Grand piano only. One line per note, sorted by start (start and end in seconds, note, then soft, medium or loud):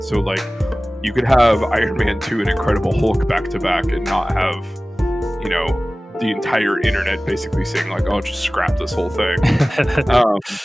0.00 0.12 A4 medium
0.15 0.36 A#4 medium
0.61 1.26 C5 medium
1.30 1.51 D5 medium
1.53 1.74 A#4 medium
1.76 1.97 A4 medium
1.99 2.20 A#4 medium
2.45 2.66 A4 medium
2.69 2.90 G4 medium
2.91 3.12 F4 medium
3.14 3.35 G4 medium
3.37 3.59 F4 medium
3.60 3.82 E4 medium
3.84 4.05 F4 medium
4.29 4.95 G4 medium
4.99 5.20 F4 loud
5.22 5.43 A#4 medium
5.45 5.66 A4 medium
5.68 5.90 A#4 medium
6.15 6.36 A4 medium
6.37 6.59 G4 medium
6.60 6.82 F4 medium
6.83 7.05 D5 medium
7.07 7.28 A#4 medium
7.30 7.51 A4 medium
7.53 7.74 A#4 medium
7.99 8.64 C5 medium
8.69 8.90 D5 medium
8.92 9.13 A#4 medium
9.14 9.36 A4 loud
9.37 9.59 A#4 medium
9.83 10.05 A4 medium
10.07 10.20 G4 medium